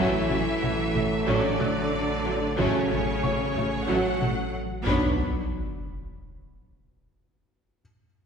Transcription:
Already playing: A1 E3 F#3 A3 C#4 E4 E5
0.30 A1 F#3 A3 C#4, taiko mid
0.62 A1 F#3 A3 F#4, taiko mid
0.95 A1 F#3 A3, taiko mid
1.27 A1 D3 F#3 A3 C#4 D5
1.60 A1 F#3 A3 F#6, taiko mid
2.25 A1 F#3 A3
2.57 A1 C#3 F#3 A3 C#4 C#5, taiko
2.90 A1 F#3 A3 C#4, taiko mid
3.23 A1 F#3 A3 F#4 C#6, taiko mid
3.55 A1 F#3 A3, taiko mid
3.88 A1 F#3 A3 C#4 F#4 F#5
4.20 A1 F#3 A3 C#4, taiko mid
4.86 B1 F#3 B3 D4 C#5 B5, taiko, sub drop

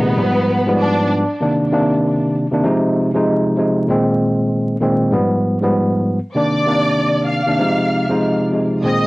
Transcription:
Already playing: A#2 C3 D#3 G#3 B3 B4
0.16 G#2 F3 G3 B3
0.66 G#2 F3 G3 B3
0.79 D4 D5
1.40 C3 D#3 A#3 D4
1.71 C3 D#3 A#3 D4
2.51 C3 D#3 A#3 D4
2.63 C3 F3 G#3 D#4
3.14 C3 F3 G#3 D#4
3.57 C3 F3 G#3 D#4
3.88 A#2 D#3 G#3 C4
4.80 A#2 D#3 G#3 C4
5.11 G#2 F3 G3 B3
5.61 G#2 F3 G3 B3
6.34 C3 D#3 A#3 D4 D5 D6
6.66 C3 D#3 A#3 D4
7.28 F5 F6
7.46 C3 D#3 A#3 D4
7.58 C3 F3 G#3 D#4
8.09 C3 F3 G#3 D#4
8.52 C3 F3 G#3 D#4
8.82 A#2 D#3 G#3 C4 D#5 D#6

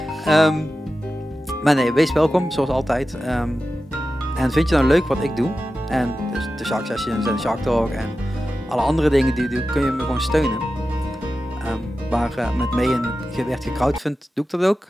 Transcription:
Already playing: D#3 C4 D#4 G4 G5
0.08 G#2 A#5
0.25 G#1 G#3 C4 D#4 G4 C6
0.43 G5
0.54 C4 D#4 G4
0.69 G#2
0.86 G#1 D#3
1.02 C4 D#4 G4
1.30 C#2
1.47 D2 D3 C4 F4 G#4 D6
1.76 C4 F4 G#4 C6
2.07 D2 D3 A#5
2.23 C4 F4 G#4
2.39 G#5
2.52 G#1 F3 B3 D4
2.69 G1 G2
3.13 G2 F3 B3 D4
3.30 G1 D3
3.60 F3 B3 D4
3.73 G2
3.91 C2 C3 D#3 A#3 D4 D#4 A#4 C5 D#5 F6
4.21 D#4 A#4 C5 D#5 D#6
4.35 D#3 A#3 D4 D#4 A#4 C5 D#5
4.52 C2 G2 D6
4.69 D#3 A#3 D4 A#4 C5 D#5
4.81 D#4 A#4 C5 D#5 C6
4.96 A#1 A#4 C5 D#5
5.13 A1 A2 G3 C#4 E4 A4 C#5 G5
5.42 G3 C#4 E4 A4 C#5 G5
5.56 A2 E4 A4 C#5 G5
5.74 A1 E3 E4 A4 C#5 G5
5.90 G3 C#4 E4 A4 C#5 G5
6.02 E4 A4 C#5 G5
6.17 E2 G#3 C4 F4
6.33 D2 D3 D4 G#4 C5 F5 G6
6.64 G#3 C4 D4 F4 G#4 C5 F5 F6
6.78 D4 G#4 C5 F5
6.96 D2 D3 E6
7.11 G#3 C4 F4 G#4 C5 F5
7.25 D4 G#4 C5 F5 D6
7.40 G#1 F3 B3 D#4 G#4 C5 F5
7.56 G1 G2 F4 G4 B4 D#5
7.85 F3 B3 D#4 F4 G4 B4 D#5
8.00 G2 F4 G4 B4 D#5
8.17 G1 G2 F4 G4 B4 D#5
8.33 F3 B3 D#4 G4 B4 D#5
8.46 F4 G4 B4 D#5
8.61 G2
8.78 C2 C3 F3 A#3 D#4 A#4 C5 D#5
9.08 D#4 A#4 C5 D#5
9.21 F3 A#3 D#4 A#4 C5 D#5 G#6
9.39 C2 G2 G6
9.54 F3 A#3 D#4 A#4 C5 D#5 G#6
9.68 D#4 A#4 C5 D#5 F6
9.82 C3 F3 A#3 D#4 A#4 C5 D#5 E6
9.99 C2 C3 F3 A#3 D#4 A#4 C5 D#5 D#6
10.16 D6
10.28 F3 A#3 D#4 A#4 C5 D#5 A#5
10.43 C3 D#4 A#4 C5 D#5 C6
10.60 C2 G2 D#4 A#4 C5 D#5 A#5
10.76 F3 A#3 D#4 A#4 C5 D#5
10.89 D#4 A#4 C5 D#5
11.03 G2 F3 A#3 D#4
11.21 C2 C3 F3 A#3 D#4 A#4 C5 D#5
11.50 D#4 A#4 C5 D#5
11.64 F3 A#3 D#4 A#4 C5 D#5
11.82 C2 G2
11.98 F3 A#3 D#4 A#4 C5 D#5
12.11 D#4 A#4 C5 D#5
12.25 C3 A#4 C5 D#5
12.42 C2 C3 F3 A#3 D#4 A#4 C5 D#5
12.59 C6
12.71 F3 A#3 D#4 A#4 C5 D#5 D#6
12.86 C3 D#4 A#4 C5 D#5 E6
13.03 A#1 G2 D#4 A#4 C5 D#5 F6
13.19 F3 A#3 D#4 A#4 C5 D#5
13.33 C2 D#4 A#4 C5 D#5
13.64 C2 C3 D#3 A#3 D4 D#4 A#4 C5 D#5
13.81 A#4 C5 D#5
13.93 D#3 A#3 D4 D#4 A#4 G#5

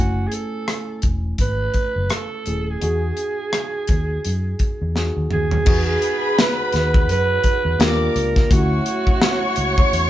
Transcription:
Already playing: F#1 A3 C#4 E4
0.00 F#4 G#5
0.28 G#4
0.32 A4, closed hi-hat
0.68 cross-stick, closed hi-hat
1.02 E1, kick, closed hi-hat
1.38 G#1 B4, kick, closed hi-hat
1.74 kick, closed hi-hat
1.96 F#1
2.10 A4, cross-stick, closed hi-hat
2.46 D#1 A3 C#4 E4 G#4, closed hi-hat
2.70 G#4
2.80 E2 B3 D#4 F#4 G#4, closed hi-hat
3.17 closed hi-hat
3.53 cross-stick, closed hi-hat
3.87 D#2, kick, closed hi-hat
4.25 F#2, closed hi-hat
4.59 kick, closed hi-hat
4.82 E2
4.95 B3 D#4 F#4 G#4, snare
5.17 D#2
5.31 D#2 G#4, mid tom
5.51 floor tom
5.65 E2 B3 D#4 F#4 G#4 B4 B5, kick, crash
6.02 closed hi-hat
6.39 B4, snare, closed hi-hat
6.72 D#2, snare, closed hi-hat
6.94 kick
7.09 F#2 B4, closed hi-hat
7.44 kick, closed hi-hat
7.65 E2
7.79 D#2 G3 A#3 D4 F4 G4 A#4 D5 D6, snare, closed hi-hat
8.16 C#2, closed hi-hat
8.36 kick, snare
8.50 D2 C#3 F#3 A3 C#4 E4 F#4 C#5 C#6, kick, closed hi-hat
8.86 closed hi-hat
9.07 kick
9.22 snare, closed hi-hat
9.56 C#2, closed hi-hat
9.78 kick
9.93 E2, closed hi-hat

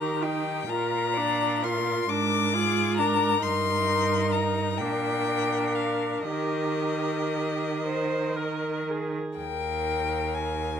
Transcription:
Already playing: D#3 G4 A#4 A#5
0.21 D#4 G4 G5
0.69 A#2 F4 A#4 A#5
1.14 D4 D5
1.63 F4 A#4 C6
2.08 G#2 D4 A#4 D6
2.53 F4 G#4
2.97 D4 A#4 A#5
3.43 G2 D#4 A#4 C6
4.32 A#5
4.78 A#2 D4 A#4 G5
5.75 F5
6.26 D#3 G4 D#5
6.30 A#4
7.85 C5
8.36 A#4
8.89 G#4
9.37 D#2 A#4 G5
10.34 G#5

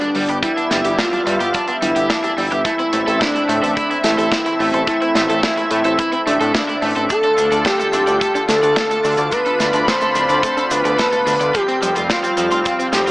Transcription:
Already playing: G3 B3 D4
0.01 G3 D4, closed hi-hat
0.15 G1 G3, open hi-hat
0.29 G1 G4 B4, closed hi-hat
0.43 G3 E4 E5, kick, closed hi-hat
0.57 B3 D4, closed hi-hat
0.71 G1 G3, snare, closed hi-hat
0.84 G1 G4, closed hi-hat
0.99 G3 D4 F4, kick, snare, closed hi-hat
1.13 G3 D4, closed hi-hat
1.27 G2 G3, closed hi-hat
1.40 G1 G4 B4, closed hi-hat
1.54 G3 D4, kick, closed hi-hat
1.68 B3 D4, closed hi-hat
1.82 G1 G3 E4, closed hi-hat
1.96 G1 G4, closed hi-hat
2.10 G3 D4, kick, snare, closed hi-hat
2.24 G3 D4, closed hi-hat
2.38 G1 G3, open hi-hat
2.52 G1 G4 B4, closed hi-hat
2.65 A3 C4 E4, kick, closed hi-hat
2.79 C4 E4, closed hi-hat
2.93 A1 A3, closed hi-hat
3.07 A1 A4, closed hi-hat
3.21 A3 D4 E4, kick, snare, closed hi-hat
3.35 A3 E4, closed hi-hat
3.49 A2 A3, closed hi-hat
3.63 A1 A4 C5, closed hi-hat
3.77 A3 E4, kick, closed hi-hat
3.90 C4 E4, closed hi-hat
4.04 A1 A3 E4, snare, closed hi-hat
4.18 A1 A4, closed hi-hat
4.32 A3 E4, kick, snare, closed hi-hat
4.46 A3 E4, closed hi-hat
4.60 A1 A3, open hi-hat
4.74 A1 A4 C5, closed hi-hat
4.87 A3 E4, kick, closed hi-hat
5.02 C4 E4, closed hi-hat
5.15 A1 A3, snare, closed hi-hat
5.29 A1 A4, closed hi-hat
5.43 A3 E4, kick, snare, closed hi-hat
5.57 A3 E4, closed hi-hat
5.71 A2 A3, closed hi-hat
5.84 A1 A4 C5, closed hi-hat
5.99 A3 E4, kick, closed hi-hat
6.12 C4 E4, closed hi-hat
6.27 A1 A3 D4, closed hi-hat
6.41 A2 A4, closed hi-hat
6.54 A3 E4, kick, snare, closed hi-hat
6.68 A3 E4, closed hi-hat
6.82 A1 A3, open hi-hat
6.96 A1 A4 C5, closed hi-hat
7.10 D3 A3 D4 F4 A4, kick, closed hi-hat, cabasa
7.23 D4 A4, closed hi-hat
7.38 D2 A3 D4, closed hi-hat, cabasa
7.52 D2 A4 D5, closed hi-hat, cabasa
7.65 A3 G4 A4, kick, snare, closed hi-hat, cabasa
7.79 A3 A4, closed hi-hat, cabasa
7.93 D1 A3 D4, closed hi-hat, cabasa
8.07 D2 D5, closed hi-hat, cabasa
8.21 A3 A4, kick, closed hi-hat, cabasa
8.35 D4 A4, closed hi-hat, cabasa
8.49 D2 A3 D4 A4, snare, closed hi-hat, cabasa
8.63 D2 A4 D5, closed hi-hat, cabasa
8.76 A3 A4, kick, snare, closed hi-hat, cabasa
8.91 A3 A4, closed hi-hat, cabasa
9.04 D2 A3 D4, open hi-hat, cabasa
9.17 D2 D5, closed hi-hat, cabasa
9.31 A3 D4 B4 B5, kick, closed hi-hat, cabasa
9.46 D4 A4, closed hi-hat
9.60 D2 A3 D4, snare, closed hi-hat, cabasa
9.73 D2 A4 D5, closed hi-hat, cabasa
9.88 A3 A4 C5, kick, snare, closed hi-hat, cabasa
10.01 A3 A4, closed hi-hat, cabasa
10.15 D1 A3 D4, closed hi-hat, cabasa
10.29 D2 D5, closed hi-hat, cabasa
10.43 A3 A4, kick, closed hi-hat, cabasa
10.57 D4 A4, closed hi-hat, cabasa
10.71 D2 A3 D4 B4, closed hi-hat, cabasa
10.85 D2 A4 D5, closed hi-hat, cabasa
10.99 A3 A4, kick, snare, closed hi-hat, cabasa
11.12 A3 A4, closed hi-hat, cabasa
11.27 D2 A3 D4, open hi-hat, cabasa
11.40 D2 D5, closed hi-hat, cabasa
11.54 F3 G3 C4 G4, kick, closed hi-hat, cabasa
11.68 C4, closed hi-hat
11.82 F1 F3 G3, closed hi-hat, cabasa
11.96 F1 F4 G4, closed hi-hat, cabasa
12.10 G3 C4 F4, kick, snare, closed hi-hat, cabasa
12.24 G3 C4, closed hi-hat, cabasa
12.37 F2 F3 G3, closed hi-hat, cabasa
12.51 F1 F4 C5, closed hi-hat, cabasa
12.65 G3 C4, kick, closed hi-hat, cabasa
12.79 C4, closed hi-hat, cabasa
12.93 F1 F3 G3 G4, snare, closed hi-hat, cabasa
13.07 F1 F4 G4, closed hi-hat

